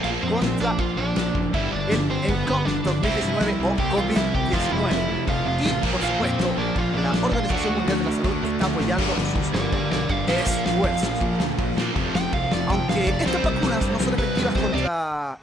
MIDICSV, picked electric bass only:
0, 0, Header, 1, 2, 480
1, 0, Start_track
1, 0, Tempo, 374298
1, 47, Time_signature, 4, 2, 24, 8
1, 6768, Tempo, 371287
1, 19192, End_track
2, 0, Start_track
2, 0, Title_t, "Picked electric bass"
2, 0, Program_c, 0, 34
2, 52, Note_on_c, 0, 34, 87
2, 211, Note_off_c, 0, 34, 0
2, 294, Note_on_c, 0, 41, 86
2, 453, Note_off_c, 0, 41, 0
2, 530, Note_on_c, 0, 34, 103
2, 691, Note_off_c, 0, 34, 0
2, 777, Note_on_c, 0, 34, 87
2, 935, Note_off_c, 0, 34, 0
2, 1009, Note_on_c, 0, 34, 85
2, 1170, Note_off_c, 0, 34, 0
2, 1251, Note_on_c, 0, 34, 82
2, 1412, Note_off_c, 0, 34, 0
2, 1492, Note_on_c, 0, 34, 81
2, 1653, Note_off_c, 0, 34, 0
2, 1732, Note_on_c, 0, 30, 86
2, 1893, Note_off_c, 0, 30, 0
2, 1976, Note_on_c, 0, 31, 90
2, 2136, Note_off_c, 0, 31, 0
2, 2229, Note_on_c, 0, 31, 88
2, 2384, Note_off_c, 0, 31, 0
2, 2453, Note_on_c, 0, 31, 97
2, 2774, Note_off_c, 0, 31, 0
2, 2933, Note_on_c, 0, 31, 89
2, 3094, Note_off_c, 0, 31, 0
2, 3185, Note_on_c, 0, 31, 76
2, 3342, Note_off_c, 0, 31, 0
2, 3420, Note_on_c, 0, 31, 86
2, 3578, Note_off_c, 0, 31, 0
2, 3660, Note_on_c, 0, 31, 86
2, 3819, Note_off_c, 0, 31, 0
2, 3895, Note_on_c, 0, 36, 89
2, 4055, Note_off_c, 0, 36, 0
2, 4135, Note_on_c, 0, 43, 92
2, 4295, Note_off_c, 0, 43, 0
2, 4370, Note_on_c, 0, 36, 96
2, 4532, Note_off_c, 0, 36, 0
2, 4613, Note_on_c, 0, 36, 91
2, 4773, Note_off_c, 0, 36, 0
2, 4854, Note_on_c, 0, 36, 88
2, 5013, Note_off_c, 0, 36, 0
2, 5095, Note_on_c, 0, 36, 86
2, 5254, Note_off_c, 0, 36, 0
2, 5335, Note_on_c, 0, 36, 78
2, 5494, Note_off_c, 0, 36, 0
2, 5573, Note_on_c, 0, 36, 96
2, 5732, Note_off_c, 0, 36, 0
2, 5813, Note_on_c, 0, 29, 89
2, 5972, Note_off_c, 0, 29, 0
2, 6055, Note_on_c, 0, 29, 90
2, 6213, Note_off_c, 0, 29, 0
2, 6294, Note_on_c, 0, 29, 96
2, 6611, Note_off_c, 0, 29, 0
2, 6768, Note_on_c, 0, 29, 87
2, 6928, Note_off_c, 0, 29, 0
2, 7005, Note_on_c, 0, 29, 84
2, 7166, Note_off_c, 0, 29, 0
2, 7242, Note_on_c, 0, 33, 86
2, 7404, Note_off_c, 0, 33, 0
2, 7490, Note_on_c, 0, 34, 97
2, 7650, Note_off_c, 0, 34, 0
2, 7729, Note_on_c, 0, 34, 90
2, 7889, Note_off_c, 0, 34, 0
2, 7967, Note_on_c, 0, 41, 91
2, 8128, Note_off_c, 0, 41, 0
2, 8198, Note_on_c, 0, 34, 89
2, 8362, Note_off_c, 0, 34, 0
2, 8436, Note_on_c, 0, 34, 94
2, 8601, Note_off_c, 0, 34, 0
2, 8683, Note_on_c, 0, 34, 96
2, 8845, Note_off_c, 0, 34, 0
2, 8914, Note_on_c, 0, 34, 85
2, 9079, Note_off_c, 0, 34, 0
2, 9153, Note_on_c, 0, 34, 83
2, 9318, Note_off_c, 0, 34, 0
2, 9407, Note_on_c, 0, 34, 91
2, 9568, Note_off_c, 0, 34, 0
2, 9645, Note_on_c, 0, 38, 97
2, 9806, Note_off_c, 0, 38, 0
2, 9874, Note_on_c, 0, 38, 91
2, 10039, Note_off_c, 0, 38, 0
2, 10119, Note_on_c, 0, 38, 95
2, 10442, Note_off_c, 0, 38, 0
2, 10603, Note_on_c, 0, 38, 81
2, 10765, Note_off_c, 0, 38, 0
2, 10845, Note_on_c, 0, 38, 89
2, 11006, Note_off_c, 0, 38, 0
2, 11074, Note_on_c, 0, 38, 86
2, 11238, Note_off_c, 0, 38, 0
2, 11316, Note_on_c, 0, 33, 89
2, 11480, Note_off_c, 0, 33, 0
2, 11564, Note_on_c, 0, 31, 93
2, 11716, Note_off_c, 0, 31, 0
2, 11795, Note_on_c, 0, 31, 86
2, 11949, Note_off_c, 0, 31, 0
2, 12043, Note_on_c, 0, 38, 89
2, 12195, Note_off_c, 0, 38, 0
2, 12278, Note_on_c, 0, 31, 89
2, 12431, Note_off_c, 0, 31, 0
2, 12518, Note_on_c, 0, 43, 93
2, 12671, Note_off_c, 0, 43, 0
2, 12765, Note_on_c, 0, 35, 78
2, 12916, Note_off_c, 0, 35, 0
2, 12996, Note_on_c, 0, 31, 91
2, 13150, Note_off_c, 0, 31, 0
2, 13242, Note_on_c, 0, 34, 91
2, 13394, Note_off_c, 0, 34, 0
2, 13476, Note_on_c, 0, 34, 96
2, 13630, Note_off_c, 0, 34, 0
2, 13726, Note_on_c, 0, 34, 89
2, 13876, Note_off_c, 0, 34, 0
2, 13958, Note_on_c, 0, 41, 99
2, 14111, Note_off_c, 0, 41, 0
2, 14199, Note_on_c, 0, 34, 87
2, 14352, Note_off_c, 0, 34, 0
2, 14438, Note_on_c, 0, 46, 92
2, 14591, Note_off_c, 0, 46, 0
2, 14681, Note_on_c, 0, 38, 81
2, 14833, Note_off_c, 0, 38, 0
2, 14929, Note_on_c, 0, 34, 88
2, 15078, Note_off_c, 0, 34, 0
2, 15163, Note_on_c, 0, 46, 91
2, 15314, Note_off_c, 0, 46, 0
2, 15404, Note_on_c, 0, 29, 92
2, 15555, Note_off_c, 0, 29, 0
2, 15645, Note_on_c, 0, 29, 92
2, 15796, Note_off_c, 0, 29, 0
2, 15886, Note_on_c, 0, 36, 92
2, 16036, Note_off_c, 0, 36, 0
2, 16139, Note_on_c, 0, 29, 93
2, 16285, Note_off_c, 0, 29, 0
2, 16362, Note_on_c, 0, 41, 94
2, 16513, Note_off_c, 0, 41, 0
2, 16612, Note_on_c, 0, 33, 80
2, 16760, Note_off_c, 0, 33, 0
2, 16844, Note_on_c, 0, 29, 81
2, 16995, Note_off_c, 0, 29, 0
2, 17090, Note_on_c, 0, 36, 87
2, 17239, Note_off_c, 0, 36, 0
2, 17319, Note_on_c, 0, 36, 90
2, 17472, Note_off_c, 0, 36, 0
2, 17561, Note_on_c, 0, 36, 91
2, 17712, Note_off_c, 0, 36, 0
2, 17807, Note_on_c, 0, 43, 96
2, 17957, Note_off_c, 0, 43, 0
2, 18030, Note_on_c, 0, 36, 94
2, 18185, Note_off_c, 0, 36, 0
2, 18284, Note_on_c, 0, 48, 88
2, 18435, Note_off_c, 0, 48, 0
2, 18509, Note_on_c, 0, 40, 87
2, 18665, Note_off_c, 0, 40, 0
2, 18761, Note_on_c, 0, 36, 93
2, 18913, Note_off_c, 0, 36, 0
2, 19003, Note_on_c, 0, 48, 95
2, 19155, Note_off_c, 0, 48, 0
2, 19192, End_track
0, 0, End_of_file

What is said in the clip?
contra el ENCOP 2019 o COVID-19. Y por supuesto, la Organización Mundial de la Salud está apoyando sus esfuerzos. Aunque estas vacunas no son efectivas contra